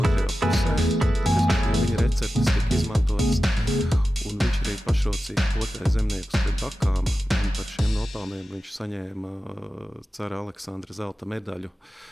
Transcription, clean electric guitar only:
X:1
M:4/4
L:1/16
Q:"Swing 16ths" 1/4=124
K:F#m
V:1 name="Clean electric guitar"
[EGAB]2 z [EGAB]3 z2 [EGAB]2 z2 [EGAc]2 z2 | z16 | z16 | z16 |
z16 | z16 |]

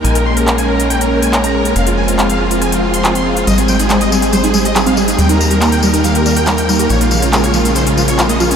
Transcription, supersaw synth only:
X:1
M:4/4
L:1/16
Q:1/4=140
K:Bbdor
V:1 name="Supersaw synth"
a B c' B B a B B g B B a B b B B | f F a F F f F F a F F c' F c' F F | e A g A A e A A c A A e A f A A | g B b B B g B B f B B g B g B B |
d F f F F d F F c F F d F e F F |]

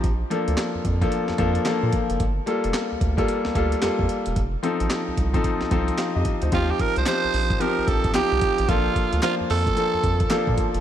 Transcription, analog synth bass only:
X:1
M:4/4
L:1/16
Q:"Swing 16ths" 1/4=111
K:Bb
V:1 name="Analog synth bass" clef=bass
B,,,2 z D,, z F,, F,,2 z F,, F,,2 z B,, z _G,,, | G,,,2 z F,,, z D,, D,,2 z D,, D,,2 F,, F,, z =E,,, | F,,,2 z A,,, z C,, C,,2 z C,, C,,2 z F,, z D,, | E,,2 z C,, z B,,, B,,,2 z B,,, B,,,2 C,, C,, z A,,, |
B,,,2 z D,, z F,, F,,2 z F,, F,,2 z B,, z _G,,, |]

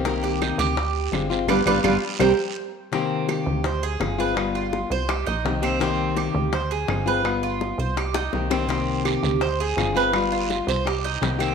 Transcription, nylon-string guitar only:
X:1
M:4/4
L:1/8
Q:1/4=166
K:Cm
V:1 name="Nylon-string guitar"
[C,E,B,CG]4 z2 [D,A,CF] [A,CF] | [G,=B,D] [G,B,D] [G,B,D] z [G,_B,C] z3 | [C,E,B,CG]4 z2 [D,A,CF] [A,CF] | [G,=B,F]4 z2 [E,_B,CG] [E,B,CG] |
[C,E,B,CG]4 z2 [D,A,CF] [A,CF] | [G,=B,F]4 z2 [E,_B,CG] [E,B,CG] | [C,E,B,CG]4 z2 [D,A,CF] [A,CF] | [G,=B,F]4 z2 [E,_B,CG] [E,B,CG] |]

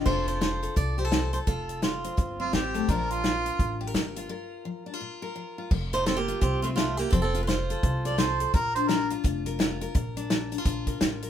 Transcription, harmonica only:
X:1
M:4/4
L:1/8
Q:"Swing" 1/4=170
K:Fmix
V:1 name="Harmonica"
z8 | z4 z F G2 | B F4 z3 | z8 |
z8 | z4 z d c2 | B c B z4 z | z8 |]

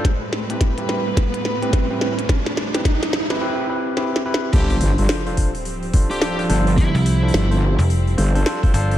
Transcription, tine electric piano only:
X:1
M:4/4
L:1/16
Q:"Swing 16ths" 1/4=107
K:Gmix
V:1 name="Tine electric piano"
z3 [CEGB]2 [CEGB]2 z4 [CEGB]2 [CEGB]2 z | z3 [CEGB] z3 [CEGB] [CEGB]2 [CEGB]2 [CEGB]2 [CEGB]2 | [DFAc]3 [DFAc]2 [DFAc]2 z3 [DFAc] [DFAc] [DFAc] [DFAc] [DFAc]2 | z3 [DFAc]2 [DFAc]2 z3 [DFAc] [DFAc] [DFAc] [DFAc] [DFAc]2 |]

